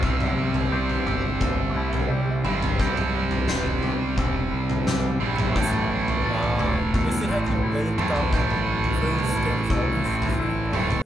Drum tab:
SD |----------------|----o-------o---|----------------|----------------|
T2 |-o------------o-|-o----------o--o|-o------------o-|-o------------o-|
FT |o--o-oo-o--o---o|o--o-oo-o--oo--o|o--o-oo-o--o---o|o--o-oo-o--o---o|
BD |o-------o-------|o-------o-------|o-------o-------|o-------o-------|